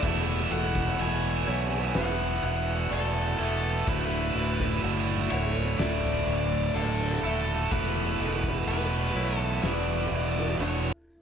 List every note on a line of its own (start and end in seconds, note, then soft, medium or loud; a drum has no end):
0.00 0.46 E1 loud
0.00 3.36 E2 medium
0.00 2.43 E2 medium
0.00 3.37 B2 medium
0.00 3.40 E3 loud
0.00 0.54 A3 medium
0.00 1.13 E4 medium
0.00 0.48 E5 loud
0.00 kick loud
0.00 crash medium
0.04 3.40 A3 loud
0.04 3.38 B3 loud
0.04 3.38 E4 loud
0.04 3.84 A4 medium
0.51 0.95 E1 medium
0.51 2.91 B2 medium
0.51 1.47 A4 medium
0.51 0.96 F#5 loud
0.75 kick medium
0.99 1.43 E1 loud
0.99 2.90 A3 medium
0.99 1.92 G#5 loud
0.99 crash medium
1.47 1.91 B1 loud
1.47 3.90 E4 medium
1.47 1.95 C#5 medium
1.95 2.39 E1 loud
1.95 3.37 B3 medium
1.95 2.91 B4 medium
1.95 2.43 F#5 loud
1.95 snare loud
1.95 crash medium
2.43 2.87 E1 loud
2.43 3.90 E3 medium
2.43 2.93 F#5 loud
2.90 3.35 E1 loud
2.90 5.79 A3 medium
2.90 3.91 A4 medium
2.90 3.39 D5 medium
2.90 crash medium
3.38 3.83 E1 medium
3.38 3.86 E2 medium
3.38 3.86 B2 medium
3.38 3.87 E3 medium
3.38 3.88 A3 medium
3.38 3.87 B3 medium
3.38 3.85 B3 loud
3.38 3.89 E4 loud
3.38 4.34 E5 medium
3.86 4.31 D1 medium
3.86 7.20 D2 loud
3.86 6.27 D2 medium
3.86 7.21 A2 medium
3.86 7.21 D3 medium
3.86 7.68 F#3 medium
3.86 7.24 A3 loud
3.86 7.69 D4 medium
3.86 7.23 E4 loud
3.86 4.80 B4 loud
3.86 kick loud
3.86 crash medium
4.34 4.79 D1 medium
4.34 6.25 A2 medium
4.34 5.32 E5 medium
4.60 kick medium
4.83 5.27 F#1 loud
4.83 6.74 D3 medium
4.83 crash medium
5.30 5.75 D1 medium
5.30 8.81 E4 medium
5.30 5.76 C#5 loud
5.30 5.80 F#5 medium
5.78 6.23 D1 loud
5.78 7.23 A3 medium
5.78 7.19 D5 loud
5.78 6.74 D5 loud
5.78 snare loud
5.78 crash medium
6.27 6.70 D1 loud
6.27 7.71 A2 medium
6.74 7.19 D1 loud
6.74 7.72 D3 medium
6.74 7.74 A4 medium
6.74 7.24 D5 medium
6.74 crash medium
7.23 7.67 D#1 medium
7.23 7.70 D2 medium
7.23 7.70 A2 medium
7.23 7.70 D3 medium
7.23 8.23 A3 medium
7.23 7.72 A3 medium
7.23 7.74 E4 medium
7.23 7.72 E5 medium
7.71 8.15 E1 medium
7.71 10.93 E2 medium
7.71 10.12 E2 medium
7.71 10.93 B2 loud
7.71 10.93 E3 loud
7.71 10.93 A3 loud
7.71 10.93 B3 medium
7.71 10.93 E4 loud
7.71 10.93 A4 medium
7.71 8.64 B4 loud
7.71 kick loud
7.71 crash medium
8.19 8.63 E1 medium
8.19 10.60 B2 medium
8.19 9.16 A4 medium
8.44 kick loud
8.67 9.11 E1 loud
8.67 10.61 A3 medium
8.67 9.38 B4 loud
8.67 crash medium
9.15 9.59 B1 loud
9.15 10.93 E4 medium
9.15 9.64 C#5 medium
9.38 9.63 A4 loud
9.63 10.07 E1 loud
9.63 10.93 B3 medium
9.63 10.60 B4 medium
9.63 10.59 D5 loud
9.63 snare loud
9.63 crash medium
10.12 10.55 E1 loud
10.12 10.93 E3 medium
10.36 snare soft
10.59 10.93 E1 loud
10.59 10.93 A3 medium
10.59 10.93 D4 loud
10.59 10.93 C#5 medium
10.59 crash medium